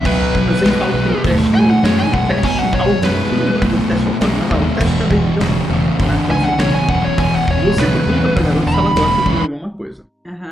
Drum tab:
CC |x-------|--------|x-------|--------|
HH |--o-o-o-|o-o-o-o-|--o-o-o-|o-o-o-o-|
SD |--o---o-|--o---o-|--o---o-|--o---o-|
BD |oo--o--o|oo--o--o|oo--o--o|oo--o--o|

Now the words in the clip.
eu sempre falo que tem um teste do. do o teste al, Não vou dizer teste alcoólico, mas vai, o teste da bebida alcoólica, tá? Que é o seguinte. Você pergunta pra garota se ela gosta de beber alguma coisa, Aham.